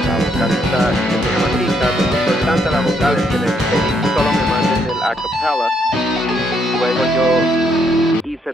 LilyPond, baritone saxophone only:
\new Staff \with { instrumentName = "Baritone saxophone" } { \clef bass \time 4/4 \key e \major \tempo 4 = 204 e,4 cis,8 e,8 fis,8 fis,8 a,8 e8 | b,8 b,8 b,8 b,8 b,8 b,8 b,8 a,8 | b,4 a,8 r8 b,8 b,8 b8 a,8 | a,8 a,8 a,8 a,8 a,8 a,8 a,8 fis,8 |
r1 | r1 | r1 | }